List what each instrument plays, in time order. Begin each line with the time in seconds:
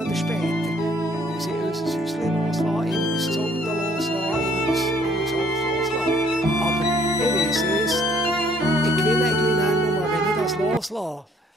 0.04 grand piano A1, cello D4, violin D6
0.41 grand piano E4, violin C6
0.78 cello E4, grand piano G#4, violin B5
1.13 cello D4, grand piano F4
1.48 cello E4, grand piano G#4
1.86 cello D4, grand piano E4
2.22 grand piano A1
2.59 grand piano E4
2.91 cello C4, grand piano A4, violin G6
3.28 grand piano G4, violin F6
3.63 cello E4, grand piano A4, violin E6
3.98 grand piano E4, violin F6
4.32 grand piano C2, cello A4, violin E6
4.67 grand piano E4, violin D6
5.01 cello G4, grand piano A4, violin C6
5.38 grand piano G4, cello A4
5.73 grand piano A4
5.90 violin E6
6.06 grand piano E4, violin D6
6.26 violin E6
6.44 grand piano D2, cello F4, violin D6
6.83 grand piano F4, violin B6
7.19 cello D4, grand piano B4
7.55 cello E4, grand piano A4, violin A6
7.91 cello F4, grand piano B4, violin G6
8.25 grand piano F4, violin F6
8.60 grand piano D#2, cello D#4, violin F#6
8.96 cello F#4, grand piano F#4
9.32 cello F#4, grand piano A4
9.67 grand piano G#4
10.02 cello G#4, grand piano A4
10.38 grand piano F#4, cello F#4
10.73 grand piano E2, cello G#4